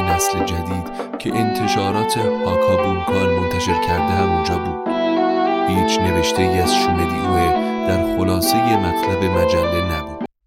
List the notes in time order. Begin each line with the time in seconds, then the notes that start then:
Already playing: G4 A4 B4 D5 E5
0.10 tombak tek
0.39 G1, tombak dum
0.71 tombak tek
0.86 tombak ka
0.99 tombak tek
1.13 tombak ka
1.28 G1 F#4
1.63 G4
1.90 A4
2.18 D2 B4
2.50 C5
2.79 G4
3.07 G1 B4
3.38 B4
3.68 A4
3.97 D2 G4
4.07 G4
4.12 G4
4.19 G4
4.28 G4
4.35 G4
4.50 F#4
4.86 G1 E4
5.16 F#4
5.44 G4
5.75 D2 A4
6.05 B4
6.36 F#4
6.64 G1 G4
6.94 G4
7.24 F#4
7.54 D2 E4
8.42 G1 G4
8.73 A4
9.03 B4
9.32 D2 C5
9.63 D5
10.20 G1 G4